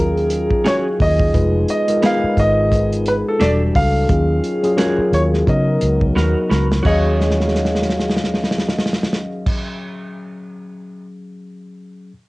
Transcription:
Already playing: fingered electric bass D#2, french horn section D#3 C#4 F4 G#4, tine electric piano F#3 C#4 F4 G#4 A#4, grand piano A#4
0.17 closed hi-hat
0.30 closed hi-hat
0.51 kick
0.65 clean electric guitar C#4 F#4 G#4, grand piano C#5, snare, closed hi-hat
1.00 fingered electric bass D#2, grand piano D#5, kick, open hi-hat
1.19 kick
1.33 fingered electric bass F1, french horn section F3 B3 D#4, tine electric piano G#3 D#4 F4 B4, kick, closed hi-hat
1.68 vibraphone D#5, grand piano D#5, closed hi-hat
1.88 tine electric piano G#3 D#4 F4 A#4, closed hi-hat
2.02 tine electric piano G#3 D#4 F4 B4, clean electric guitar B3 D#4 G#4, grand piano F5, snare, closed hi-hat
2.24 muted fingered electric bass stroke
2.37 fingered electric bass G#1, grand piano D#5, kick, closed hi-hat
2.72 kick, closed hi-hat
2.92 closed hi-hat
3.06 grand piano B4, closed hi-hat
3.28 grand piano A4
3.39 fingered electric bass E1, french horn section E3 G3 D4 A4, tine electric piano G3 D4 F#4 A4, clean electric guitar D4 G4 A4, grand piano D5, snare, closed hi-hat
3.75 fingered electric bass C#2, grand piano F5, kick, open hi-hat
4.08 fingered electric bass D#2, french horn section D#3 C#4 F4 G#4, tine electric piano F#3 C#4 F4 G#4, kick, closed hi-hat
4.44 closed hi-hat
4.63 tine electric piano F#3 C#4 F4 G#4, closed hi-hat
4.77 tine electric piano F#3 C#4 F4 A#4, clean electric guitar C#4 F#4 G#4, snare, closed hi-hat
4.98 muted fingered electric bass stroke
5.12 fingered electric bass D#2, grand piano C#5, closed hi-hat
5.34 snare
5.46 french horn section C#3 B3 D#4 F#4 A#4, fingered electric bass C#3, tine electric piano F#3 B3 D#4 A#4, grand piano D#5, kick, closed hi-hat
5.81 fingered electric bass C#2, closed hi-hat
6.01 kick
6.16 fingered electric bass D#2, clean electric guitar B3 F#4 A#4, snare
6.50 fingered electric bass C#2, clean electric guitar B3 F#4 A#4, snare
6.72 snare
6.82 fingered electric bass D#2, french horn section D#3 C#4 F#4 G#4 F5, tine electric piano F#3 C#4 F5, clean electric guitar F#4 G#4, vibraphone D#5, kick, crash
6.86 tine electric piano G#4, clean electric guitar C#5, grand piano D#5
7.21 snare
7.31 snare
7.40 snare
7.48 snare
7.55 snare
7.65 snare
7.75 snare
7.82 snare
7.89 snare
7.99 snare
8.10 snare
8.16 snare
8.24 snare
8.34 snare
8.44 snare
8.51 snare
8.58 snare
8.68 snare
8.78 snare
8.86 snare
8.93 snare
9.03 snare
9.13 snare
9.46 kick, crash

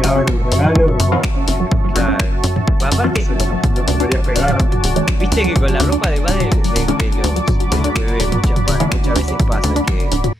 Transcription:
Already playing: synth drone F#2, analog synth pad F#4 E5 A5 C#6
0.03 analog synth bass F#1, synth arpeggio sound C#3, synth stab F#3 C#4 F#4, open hi-hat
0.16 synth arpeggio sound C#4
0.27 synth arpeggio sound F#3, finger snap, kick
0.52 analog synth bass F#2, synth arpeggio sound C#4, open hi-hat
0.64 synth arpeggio sound F#3, mid tom
0.75 synth arpeggio sound A3, kick
0.88 synth arpeggio sound F#3, mid tom
1.00 analog synth bass F#2, synth arpeggio sound C#3, open hi-hat
1.12 synth arpeggio sound E3, synth stab F#3 C#4 F#4
1.24 synth arpeggio sound F#3, finger snap, kick
1.36 synth arpeggio sound C#4
1.48 analog synth bass F#1, synth arpeggio sound C#4, open hi-hat
1.60 synth arpeggio sound F#3
1.72 synth arpeggio sound F#3, kick, mid tom
1.84 synth arpeggio sound F#3
1.96 analog synth bass F#1, synth arpeggio sound C#3, synth stab F#3 C#4 F#4, open hi-hat
2.08 synth arpeggio sound C#4
2.20 synth arpeggio sound F#3, finger snap, kick
2.44 analog synth bass F#2, synth arpeggio sound C#4, open hi-hat
2.56 synth arpeggio sound F#3, mid tom
2.68 synth arpeggio sound A3, kick
2.80 synth arpeggio sound F#3, open hi-hat
2.92 analog synth bass F#2, synth arpeggio sound C#3, open hi-hat
3.04 synth arpeggio sound E3, synth stab F#3 C#4 F#4
3.16 synth arpeggio sound F#3, finger snap, kick
3.28 synth arpeggio sound C#4
3.40 analog synth bass F#1, synth arpeggio sound C#4, open hi-hat
3.52 synth arpeggio sound F#3
3.64 synth arpeggio sound F#3, analog synth pad D5 D6, kick, closed hi-hat, mid tom
3.76 synth arpeggio sound F#3, closed hi-hat
3.88 analog synth bass D2, synth arpeggio sound C#3, synth stab D3 A3 D4, open hi-hat
4.00 synth arpeggio sound D4, closed hi-hat
4.12 synth arpeggio sound F#3, finger snap, kick, closed hi-hat
4.24 closed hi-hat
4.36 analog synth bass D1, synth arpeggio sound D4, open hi-hat
4.48 synth arpeggio sound F#3, closed hi-hat, mid tom
4.60 synth arpeggio sound A3, kick, closed hi-hat
4.72 synth arpeggio sound F#3, closed hi-hat, mid tom
4.84 analog synth bass D1, synth arpeggio sound C#3, open hi-hat
4.96 synth stab D3 A3 D4, synth arpeggio sound E3, closed hi-hat
5.08 synth arpeggio sound F#3, finger snap, kick, closed hi-hat
5.20 synth arpeggio sound D4, closed hi-hat
5.32 analog synth bass D2, synth arpeggio sound D4, open hi-hat
5.44 synth arpeggio sound F#3, closed hi-hat
5.56 synth arpeggio sound F#3, kick, closed hi-hat, mid tom
5.68 synth arpeggio sound F#3, closed hi-hat
5.80 analog synth bass D2, synth arpeggio sound C#3, synth stab D3 A3 D4, open hi-hat
5.92 synth arpeggio sound D4, closed hi-hat
6.04 synth arpeggio sound F#3, finger snap, kick, closed hi-hat
6.16 closed hi-hat
6.28 analog synth bass D1, synth arpeggio sound D4, open hi-hat
6.40 synth arpeggio sound F#3, closed hi-hat, mid tom
6.52 synth arpeggio sound A3, kick, closed hi-hat
6.64 synth arpeggio sound F#3, open hi-hat
6.76 analog synth bass D1, synth arpeggio sound C#3, open hi-hat
6.88 synth stab D3 A3 D4, synth arpeggio sound E3, closed hi-hat
7.00 synth arpeggio sound F#3, finger snap, kick, closed hi-hat
7.12 synth arpeggio sound D4, closed hi-hat
7.24 analog synth bass D2, synth arpeggio sound D4, open hi-hat
7.36 synth arpeggio sound F#3, closed hi-hat
7.48 synth arpeggio sound F#3, analog synth pad B5, kick, closed hi-hat, mid tom
7.60 synth arpeggio sound F#3, closed hi-hat
7.72 analog synth bass D2, synth arpeggio sound C#3, synth stab D3 A3 D4, open hi-hat
7.84 synth arpeggio sound D4, closed hi-hat
7.96 synth arpeggio sound F#3, finger snap, kick, closed hi-hat
8.08 closed hi-hat
8.20 analog synth bass D1, synth arpeggio sound D4, open hi-hat
8.32 synth arpeggio sound F#3, closed hi-hat, mid tom
8.44 synth arpeggio sound A3, kick, closed hi-hat
8.56 synth arpeggio sound F#3, closed hi-hat, mid tom
8.68 analog synth bass D1, synth arpeggio sound C#3, open hi-hat
8.80 synth stab D3 A3 D4, synth arpeggio sound E3, closed hi-hat
8.92 synth arpeggio sound F#3, finger snap, kick, closed hi-hat
9.04 synth arpeggio sound D4, closed hi-hat
9.16 analog synth bass D2, synth arpeggio sound D4, open hi-hat
9.28 synth arpeggio sound F#3, closed hi-hat
9.40 synth arpeggio sound F#3, kick, closed hi-hat, mid tom
9.52 synth arpeggio sound F#3, closed hi-hat
9.64 analog synth bass D2, synth arpeggio sound C#3, synth stab D3 A3 D4, open hi-hat
9.76 synth arpeggio sound D4, closed hi-hat
9.88 synth arpeggio sound F#3, finger snap, kick, closed hi-hat
10.00 closed hi-hat
10.12 analog synth bass D1, synth arpeggio sound D4, open hi-hat
10.24 synth arpeggio sound F#3, closed hi-hat, mid tom

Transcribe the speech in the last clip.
abre el regalo, ropa. Y es como, Claro. No, aparte, sé, no, no preferías pegarme. viste que con la ropa de, de- de los, de los bebés, muchas, muchas veces pasa que